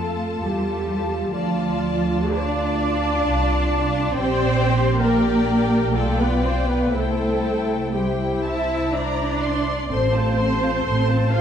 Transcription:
0.00 0.39 F2 soft
0.00 0.43 A3 medium
0.00 1.30 F4 medium
0.00 0.43 A4 medium
0.00 1.30 A4 medium
0.00 1.30 A5 soft
0.43 1.32 E2 soft
0.43 1.33 G3 medium
0.43 1.34 G4 medium
1.33 3.24 D2 medium
1.33 2.33 F3 medium
1.33 2.33 F4 medium
1.33 2.33 D5 medium
1.33 2.33 A5 medium
2.35 4.12 D4 medium
2.35 4.12 F4 medium
2.35 4.12 D5 medium
2.35 4.16 D5 medium
2.35 4.13 A5 medium
3.28 4.16 C2 medium
4.16 5.92 A#1 medium
4.16 5.02 C4 medium
4.16 5.00 G4 medium
4.16 5.00 C5 loud
4.16 5.00 D5 medium
4.16 5.01 G5 medium
5.01 5.95 A#3 medium
5.01 5.93 G4 medium
5.01 5.95 A#4 medium
5.01 5.93 D5 medium
5.01 5.93 G5 medium
5.94 6.93 B1 medium
5.94 6.19 A3 medium
5.94 6.94 F4 medium
5.94 6.19 A4 medium
5.94 6.92 D5 medium
5.94 6.92 G5 medium
6.19 6.44 B3 medium
6.19 6.44 B4 medium
6.43 6.68 C4 medium
6.43 6.68 C5 medium
6.68 6.93 B3 medium
6.68 6.93 B4 medium
6.93 9.67 C2 medium
6.93 7.94 A3 medium
6.93 7.92 E4 medium
6.93 7.94 A4 medium
6.93 7.93 C5 medium
6.93 7.92 G5 medium
7.93 8.43 G3 medium
7.93 9.68 E4 medium
7.93 8.44 G4 medium
7.93 9.68 C5 medium
7.93 8.40 G5 medium
8.43 8.93 E4 medium
8.43 8.94 E5 medium
8.43 8.93 A5 medium
8.93 9.92 D4 medium
8.93 9.92 D5 medium
8.93 9.43 A#5 medium
9.42 9.90 C6 medium
9.91 10.74 A1 medium
9.91 11.29 C4 medium
9.91 10.13 A4 medium
9.91 10.14 C5 medium
9.91 11.32 C5 loud
9.91 10.13 C6 medium
10.14 10.38 F4 soft
10.14 10.38 A4 medium
10.14 10.39 A5 soft
10.38 10.61 A4 soft
10.38 10.62 C5 medium
10.38 10.62 C6 medium
10.61 10.86 F4 soft
10.61 10.84 A4 soft
10.61 10.85 A5 medium
10.84 11.40 A1 medium
10.84 11.07 A4 medium
10.84 11.07 C5 medium
10.84 11.07 C6 medium
11.08 11.32 F4 soft
11.08 11.30 A4 soft
11.08 11.32 A5 medium
11.31 11.40 F4 medium
11.31 11.40 A4 medium
11.31 11.40 C5 medium
11.31 11.40 F5 medium
11.31 11.40 C6 medium

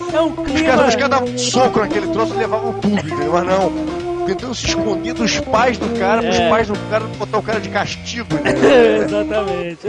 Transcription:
0.00 0.10 F4 medium
0.09 0.47 C2 medium
0.09 0.34 E4 medium
0.09 kick soft
0.09 ride medium
0.38 0.48 E4 medium
0.48 0.86 E2 medium
0.48 0.61 C4 medium
0.48 kick soft
0.48 hi-hat pedal medium
0.48 ride medium
0.73 0.85 F3 medium
0.73 0.85 B3 medium
0.73 1.49 B3 medium
0.73 0.86 D4 medium
0.73 ride soft
0.87 1.25 G2 medium
0.87 kick soft
0.87 ride medium
1.26 1.64 B2 medium
1.26 kick soft
1.26 hi-hat pedal medium
1.26 ride medium
1.51 1.81 G4 loud
1.51 ride soft
1.65 2.03 C3 medium
1.65 2.25 G3 medium
1.65 2.25 A#3 medium
1.65 2.25 E4 medium
1.65 kick soft
1.65 ride medium
1.84 1.92 D4 medium
1.90 2.32 E4 loud
1.90 snare medium
1.90 ride medium
2.04 2.42 A#2 medium
2.04 hi-hat pedal medium
2.17 snare soft
2.30 2.79 G4 loud
2.30 snare soft
2.44 2.82 A2 medium
2.44 kick soft
2.44 ride soft
2.82 3.21 G2 medium
2.82 kick soft
2.82 hi-hat pedal medium
2.82 ride medium
3.08 3.46 F4 medium
3.08 ride soft
3.21 3.60 F2 medium
3.21 kick soft
3.21 ride medium
3.47 3.97 F3 medium
3.47 3.97 C4 medium
3.47 3.97 D#4 medium
3.47 3.97 A4 medium
3.47 snare soft
3.61 3.99 D2 medium
3.61 3.89 D#4 medium
3.61 kick soft
3.61 hi-hat pedal medium
3.61 ride medium
3.75 snare soft
3.87 4.37 F4 medium
3.87 snare soft
3.87 ride soft
4.00 4.24 C2 medium
4.00 kick soft
4.00 ride soft
4.25 4.32 C2 soft
4.39 4.77 A1 medium
4.39 kick soft
4.39 hi-hat pedal medium
4.39 ride medium
4.64 5.21 E4 loud
4.64 kick medium
4.64 ride medium
4.78 5.16 C2 medium
4.78 5.01 G3 medium
4.78 5.02 A#3 medium
4.78 5.02 E4 medium
5.16 5.55 D2 medium
5.16 kick soft
5.16 hi-hat pedal medium
5.16 ride medium
5.20 5.43 D4 medium
5.42 ride soft
5.47 5.58 C4 medium
5.55 5.94 E2 medium
5.55 6.17 G3 medium
5.55 6.17 A#3 soft
5.55 6.17 E4 medium
5.55 kick soft
5.55 ride medium
5.60 5.71 C4 medium
5.81 snare medium
5.85 6.58 A#3 medium
5.95 6.20 F2 medium
5.95 kick soft
5.95 hi-hat pedal medium
5.95 ride medium
6.21 6.28 F2 soft
6.21 ride soft
6.34 6.73 G2 medium
6.34 kick soft
6.34 ride medium
6.60 kick medium
6.73 7.12 A#2 medium
6.73 7.13 F3 medium
6.73 7.13 A#3 medium
6.73 7.13 D4 medium
6.73 kick soft
6.73 hi-hat pedal medium
6.73 ride medium
7.00 ride soft
7.13 7.51 C3 medium
7.13 kick soft
7.13 ride medium
7.52 7.90 G2 medium
7.52 7.75 G3 medium
7.52 7.76 A#3 medium
7.52 7.76 E4 medium
7.52 kick soft
7.52 hi-hat pedal medium
7.52 ride medium
7.78 ride soft
7.91 8.29 F2 medium
7.91 kick soft
7.91 ride medium
8.30 8.68 C2 medium
8.30 8.54 D#3 medium
8.30 8.54 A3 soft
8.30 8.54 C4 medium
8.30 8.59 D4 medium
8.30 kick soft
8.30 hi-hat pedal medium
8.30 ride medium
8.56 9.31 D#4 loud
8.56 snare medium
8.56 ride medium
8.68 9.07 D#2 medium
8.95 9.07 D#3 medium
8.95 9.08 A3 medium
8.95 9.08 C4 medium
9.08 9.46 D2 medium
9.08 kick soft
9.08 hi-hat pedal medium
9.08 ride medium
9.34 9.63 G4 loud
9.34 ride soft
9.47 9.63 C2 medium
9.47 kick soft
9.47 ride medium

